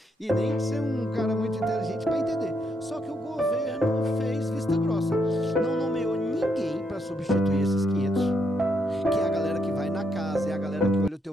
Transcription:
0.29 A2 C5
1.18 A3
1.62 F5
2.06 E4 E5
3.39 D5
3.81 A2 C5
4.69 E3
5.12 A4
5.55 E4 B4 E5
6.42 C5
7.29 G2 B4
8.16 B3
8.59 E5
9.05 E4 D5 E5
10.35 C5
10.81 G2 B4

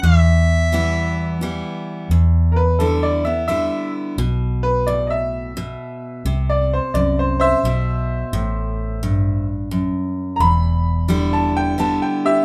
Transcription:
0.02 E2 E5
0.72 E3 G3 B3 E4
1.41 E3 G3 B3 E4
2.09 E2
2.52 A#4
2.56 B4
2.79 D3 G3 B3 E4 A4
3.03 D5
3.25 B3 E4 E5
3.48 D3 G3 B3 E4 E5
4.18 B1 B2
4.63 B4
4.87 A2 D5
5.07 D#5 E5
5.57 B2
6.25 C2 C3
6.50 D5
6.73 C5
6.94 C2 F#2 D5
7.19 C5
7.40 C5 E5
7.63 B1 B2
8.33 A1 A2
9.03 G2
9.71 F#2
10.36 E1 A#5
10.40 E2 B5
11.08 D3 G3 B3 E4
11.33 A5
11.57 G5
11.78 D3 G3 B3 E4 A5
12.02 G5
12.25 G4 E5

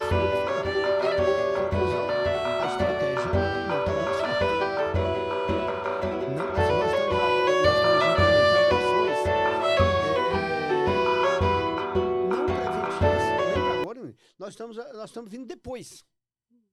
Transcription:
Already playing: D3 A3 F#4 A4
0.03 bodhran
0.10 B2 E3 D4 G4 B4, bodhran
0.20 E3 D4 G4
0.30 B2 E3 D4 G4
0.47 B2 E3 D4 G4 C#5, bodhran
0.64 B2 E3 D4 G4 D5, bodhran
0.74 E3 D4 G4
0.84 B2 E3 D4 G4, bodhran
1.01 B2 E3 D4 G4 E5, bodhran
1.11 D5
1.17 B2 E3 D4 G4 C#5, bodhran
1.27 E3 D4 G4
1.37 B2 E3 D4 G4
1.54 B2 E3 D4 G4, bodhran
1.63 bodhran
1.71 B2 D3 A3 F#4 B4, bodhran
1.81 D3 A3 F#4, bodhran
1.90 B2 D3 A3 F#4
2.07 B2 D3 A3 F#4 D5, bodhran
2.25 B2 D3 A3 F#4 E5, bodhran
2.34 D3 A3 F#4
2.44 B2 D3 A3 F#4, bodhran
2.61 B2 D3 A3 F#4 F#5, bodhran
2.79 B2 D3 A3 F#4 D5, bodhran
2.89 D3 A3 F#4
2.98 B2 D3 A3 F#4
3.17 B2 D3 A3 F#4, bodhran
3.25 bodhran
3.33 G2 D3 B3 E4 G4, bodhran
3.42 D3 B3 E4, bodhran
3.52 G2 D3 B3 E4
3.70 G2 D3 B3 E4 B4, bodhran
3.87 G2 D3 B3 E4 C#5, bodhran
3.97 D3 B3 E4
4.06 G2 D3 B3 E4, bodhran
4.20 G2 E5
4.24 D3 B3 E4 D5, bodhran
4.40 G2 D3 B3 E4 B4, bodhran
4.50 D3 B3 E4
4.59 G2 D3 B3 E4 G4
4.77 G2 D3 B3 E4 A4, bodhran
4.86 bodhran
4.94 G2 F#3 B3 E4 B4, bodhran
5.05 F#3 B3 E4
5.13 G2 F#3 B3 E4
5.30 G2 F#3 B3 E4, bodhran
5.48 G2 F#3 B3 E4, bodhran
5.58 F#3 B3 E4
5.67 G2 F#3 B3 E4, bodhran
5.84 G2 F#3 B3 E4, bodhran
6.02 G2 F#3 B3 E4, bodhran
6.11 F#3 B3 E4
6.20 G2 F#3 B3 E4
6.38 G2 F#3 B3 E4, bodhran
6.49 bodhran
6.55 A2 E3 D4 F#4 A4 A5, bodhran
6.69 B4
6.77 A4, bodhran
6.83 A5
6.93 A2 E3 D4 F#4 C#5 C#6
7.09 A2 E3 D4 F#4 B4 B5, bodhran
7.47 E3 D4 F#4 C#5 C#6
7.64 A2 E3 D4 F#4 D5 D6, bodhran
7.84 bodhran
8.00 A2 E3 D4 F#4 E5, bodhran
8.12 E6
8.17 A2 E3 D4 F#4 D5 D6, bodhran
8.38 bodhran
8.54 A2 E3 D4 F#4 C#6
8.70 A2 E3 D4 F#4 B4 B5, bodhran
8.92 B5
9.07 E3 D4 F#4 A4 A5
9.25 A2 E3 D4 F#4 A4 A5, bodhran
9.46 bodhran
9.61 A2 E3 D4 F#4 E5 E6
9.77 G2 E3 B3 F#4 C#5 C#6, bodhran
10.00 C#6, bodhran
10.15 G2 E3 B3 F#4 B4 B5
10.32 G2 E3 B3 G4 G5, bodhran
10.69 E3 B3 F#4 A4 A5
10.86 G2 E3 B3 F#4 B4 B5, bodhran
11.06 bodhran
11.23 G2 E3 B3 F#4 C#5 C#6, bodhran
11.40 G2 E3 B3 F#4 B4 B5, bodhran
11.61 bodhran
11.78 G2 E3 B3 F#4, bodhran
11.95 G2 E3 B3 F#4, bodhran
12.31 E3 B3 F#4, bodhran
12.48 G2 E3 B3 F#4, bodhran
12.67 bodhran
12.84 G2 E3 B3 F#4, bodhran
13.01 A2 E3 D4 F#4 A4 A5, bodhran
13.21 bodhran
13.37 A2 E3 D4 F#4 C#5 C#6
13.54 A2 E3 D4 F#4 B4 B5, bodhran

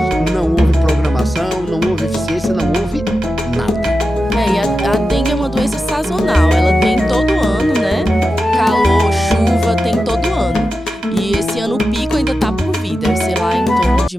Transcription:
Already playing: F#3 F#5
0.10 G#1 D#3 D#4 D#5, high bongo, high conga, high timbale, maracas
0.26 high bongo, high conga, high timbale, claves, maracas
0.42 C2 F#3 F#4 G#4, high bongo, high conga, maracas
0.57 C#2, high bongo, low bongo, high conga, high timbale, low timbale, maracas
0.73 E3 E4 E5, high bongo, high timbale, maracas
0.88 high bongo, high conga, high timbale, claves, maracas
1.03 G#3 G#4 B4, high conga, high timbale, maracas
1.19 high bongo, high conga, maracas
1.35 G#1 E3 E4 E5, high bongo, high conga, high timbale, claves, maracas
1.51 high bongo, high conga, high timbale, maracas
1.66 G#3 G#4 B4, high bongo, high conga, maracas
1.82 F#1, high bongo, low bongo, high conga, high timbale, claves, maracas
1.98 A3 A4 C#5, high bongo, high timbale, maracas
2.13 E3 E4 E5, high bongo, high conga, maracas
2.28 high conga, high timbale, claves, maracas
2.44 A3 A4 C#5, high bongo, high conga, maracas
2.60 F1 F3 F4 F5, high bongo, high conga, high timbale, maracas
2.75 high bongo, high conga, high timbale, claves, maracas
2.90 A3 A4 C5, high bongo, high conga, maracas
3.07 E1, high bongo, low bongo, high conga, high timbale, maracas
3.22 E3 E4 E5, high bongo, high conga, high timbale, maracas
3.38 high bongo, high conga, high timbale, claves, maracas
3.53 G#3 G#4 B4, high conga, high timbale, maracas
3.68 E3 E5, high bongo, high conga, maracas
3.84 B1 E3 E4 E5, high bongo, high conga, high timbale, claves, maracas
4.00 G#3 G#5, high bongo, high conga, high timbale, maracas
4.15 G#3 G#4 B4, high bongo, high conga, maracas
4.30 A#1 A#3 A#5, high bongo, low bongo, high conga, high timbale, claves, maracas
4.46 F3 F4 G#4, high bongo, high conga, high timbale, maracas
4.62 C#3 G#3 C#4 C#5 G#5, high bongo, high conga, maracas
4.78 G#3 G#5, high conga, high timbale, claves, maracas
4.93 F3 F4 G#4, high bongo, high conga, maracas
5.09 A1 C#3 C#4 C#5, high bongo, high conga, high timbale, maracas
5.25 high bongo, high conga, high timbale, claves, maracas
5.40 E3 E4 G4, high bongo, high conga, maracas
5.55 G#1, high bongo, low bongo, high conga, high timbale, maracas
5.72 D#3 D#4 D#5, high bongo, high conga, high timbale, maracas
5.88 high bongo, high conga, high timbale, claves, maracas
6.03 F#3 F#4 G#4, high conga, high timbale, maracas
6.18 D#3 D#5, high bongo, high conga, maracas
6.35 D#2 D#3 D#4 D#5, high bongo, high timbale, claves, maracas
6.50 F#3 F#5, high bongo, high conga, high timbale, maracas
6.66 F#3 F#4 G#4, high bongo, high conga, maracas
6.81 B1, high bongo, low bongo, high conga, high timbale, low timbale, claves, maracas
6.97 D#3 F#3 F#4 A4 D#5, high bongo, high conga, high timbale, maracas
7.13 D#3 D#4 D#5, high bongo, high conga, maracas
7.28 high conga, high timbale, claves, maracas
7.43 F#3 F#4 A4, high bongo, high conga, maracas
7.59 F#2 D#3 D#4 D#5, high bongo, high conga, high timbale, maracas
7.75 high bongo, high conga, high timbale, claves, maracas
7.90 F#2 F#3 F#4 A4, high bongo, high conga, maracas
8.06 E2 F#3 F#5, high conga, high timbale, low timbale, maracas
8.21 E3 E4 E5, low bongo, high conga, high timbale, maracas
8.31 G#3 G#5
8.37 A3 A5, high bongo, high conga, high timbale, claves, maracas
8.52 B3 B4, high conga, high timbale, maracas
8.67 B3, high bongo, high conga, maracas
8.71 B5
8.83 E2 E3 B3 E4, high bongo, high conga, high timbale, claves, maracas
8.87 B5
8.99 G3 G5, high bongo, high conga, high timbale, maracas
9.15 G3 G4, high bongo, high conga, maracas
9.30 E2, high bongo, low bongo, high conga, high timbale, low timbale, claves, maracas
9.46 F3 E4 E5 F5, high bongo, high conga, high timbale, maracas
9.62 F3 E4, high bongo, maracas
9.77 high conga, high timbale, claves, maracas
9.93 E3 G#3 G#4 E5, high bongo, high conga, maracas
10.08 B1 F3 E4 F5, high bongo, high conga, high timbale, maracas
10.24 high bongo, high conga, high timbale, claves, maracas
10.39 B3 B4, high bongo, high conga, maracas
10.54 A1, high bongo, low bongo, high conga, high timbale, maracas
10.70 E4 E5, high bongo, high conga, high timbale, maracas
10.86 high bongo, high conga, high timbale, claves, maracas
11.02 A3 A4, high conga, high timbale, maracas
11.17 high bongo, high conga, maracas
11.33 A2 E3 E4, high bongo, high conga, high timbale, claves, maracas
11.48 high bongo, high conga, high timbale, maracas
11.64 G#3 G#4, high bongo, high conga, maracas
11.80 B1, high bongo, low bongo, high conga, high timbale, claves, maracas
11.95 D#4 D#5, high bongo, high timbale, maracas
12.11 D#3 D#4, high bongo, high conga, maracas
12.26 high conga, high timbale, claves, maracas
12.42 F#3 F#4, high bongo, high conga, maracas
12.58 F#2 D#4 D#5, high bongo, high conga, high timbale, maracas
12.74 high bongo, high conga, high timbale, claves, maracas
12.89 A3 A4, high bongo, high conga, maracas
13.04 E2 F#3 F#5, high bongo, low bongo, high conga, high timbale, maracas
13.20 E4 E5, high bongo, high conga, high timbale, maracas
13.36 A3 A5, high bongo, high conga, high timbale, claves, maracas
13.51 B3 B4, high conga, high timbale, maracas
13.67 B3 B5, high bongo, high conga, maracas
13.82 B1 E3 B3 E4 B5, high bongo, high conga, high timbale, claves, maracas
13.98 D4 D6, high bongo, high conga, high timbale, maracas

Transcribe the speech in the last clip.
não houve programação, não houve eficiência, não houve nada. É, e a, a dengue é uma doença sazonal, ela tem todo ano, né? Calor, chuva, tem todo ano. E esse ano o pico ainda está por vir, deve ser lá em torno de